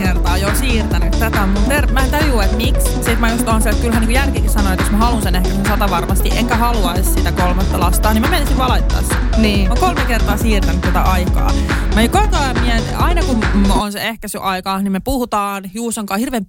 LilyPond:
<<
  \new Staff \with { instrumentName = "Synth arpeggio sound" } { \time 4/4 \key fis \minor \tempo 4 = 139 d'16 e'16 d'16 r16 d'16 r16 gis'16 d'16 d'16 e'16 d'16 r16 d'16 r16 gis'16 d'16 | b'16 cis''16 b'16 r16 b'16 r16 e''16 b'16 b'16 cis''16 b'16 r16 b'16 r16 e''16 b'16 | cis'16 cis'16 cis'16 r16 cis'16 r16 fis'16 cis'16 cis'16 cis'16 cis'16 r16 cis'16 r16 fis'16 cis'16 | fis'16 gis'16 fis'16 r16 fis'16 r16 b'16 fis'16 fis'16 gis'16 fis'16 r16 fis'16 r16 b'16 fis'16 |
d'16 e'16 d'16 r16 d'16 r16 gis'16 d'16 d'16 e'16 d'16 r16 d'16 r16 gis'16 d'16 | b'16 cis''16 b'16 r16 b'16 r16 e''16 b'16 b'16 cis''16 b'16 r16 b'16 r16 e''16 b'16 | cis'16 cis'16 cis'16 r16 cis'16 gis16 fis'16 cis'16 cis'16 cis'16 cis'16 r16 cis'16 gis16 fis'16 cis'16 | fis'16 gis'16 fis'16 r16 fis'16 cis'16 b'16 fis'16 fis'16 gis'16 fis'16 r16 fis'16 cis'16 b'16 fis'16 | }
  \new Staff \with { instrumentName = "Analog synth bass" } { \clef bass \time 4/4 \key fis \minor r8 d,8 r8 d,8 r8 d,8 r8 a,,8 | r8 b,,8 r8 b,,8 r8 fis,,8 r8 fis,,8 | r8 cis,8 r8 cis,8 r8 cis,8 r8 b,,8 | r8 fis,,8 r8 fis,,8 r8 fis,,8 r8 e,,8 |
r8 d,8 r8 d,8 r8 d,8 r8 a,,8 | r8 b,,8 r8 b,,8 r8 fis,,8 r8 b,,8 | r8 cis,8 r8 cis,8 r8 cis,8 r8 b,,8 | r8 fis,,8 r8 fis,,8 r8 fis,,8 r8 e,,8 | }
  \new DrumStaff \with { instrumentName = "Drums" } \drummode { \time 4/4 <hh bd>16 hh16 hho16 hh16 <hc hh bd>16 <cgho hh>16 hho16 hh16 <hh bd>16 hh16 hho16 hh16 <hc hh bd>8 hho16 <cgho hh>16 | <hh bd>16 hh16 hho16 hh16 <hc hh bd>16 <cgho hh>16 hho16 hh16 <hh bd>16 hh16 hho16 <cgho hh>16 <hc hh bd>16 hh16 hho16 <cgho hh>16 | <hh bd>16 hh16 hho16 hh16 <hc hh bd>16 <cgho hh>16 hho16 hh16 <hh bd>16 hh16 hho16 hh16 <hc hh bd>8 hho16 <cgho hh>16 | <hh bd>16 hh16 hho16 hh16 <hc hh bd>16 <cgho hh>16 hho16 hh16 <hh bd>16 hh16 hho16 <cgho hh>16 <hc hh bd>16 hh16 hho16 <cgho hh>16 |
<hh bd>16 hh16 hho16 hh16 <hc hh bd>16 <cgho hh>16 hho16 hh16 <hh bd>16 hh16 hho16 hh16 <hc hh bd>8 hho16 <cgho hh>16 | <hh bd>16 hh16 hho16 hh16 <hc hh bd>16 <cgho hh>16 hho16 hh16 <hh bd>16 hh16 hho16 <cgho hh>16 <hc hh bd>16 hh16 hho16 <cgho hh>16 | <hh bd>16 hh16 hho16 hh16 <hc hh bd>16 <cgho hh>16 hho16 hh16 <hh bd>16 hh16 hho16 hh16 <hc hh bd>8 hho16 <cgho hh>16 | <hh bd>16 hh16 hho16 hh16 <hc hh bd>16 <cgho hh>16 hho16 hh16 <hh bd>16 hh16 hho16 <cgho hh>16 <hc hh bd>16 hh16 hho16 <cgho hh>16 | }
>>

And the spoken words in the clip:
kertaa jo siirtänyt tätä mun ter- Mä en tajua, että miksi. Sitten mä just on se, että kyllähän niin järkikin sanoi, että jos mä haluan sen ehkä sen sata varmasti, enkä haluaisi sitä kolmatta lasta, niin mä menisin valaittaa se. Niin. Mä oon kolme kertaa siirtänyt tätä aikaa. Mä koko ajan mietin, aina kun on se ehkäisyaika, niin me puhutaan Juuson kanssa hirveän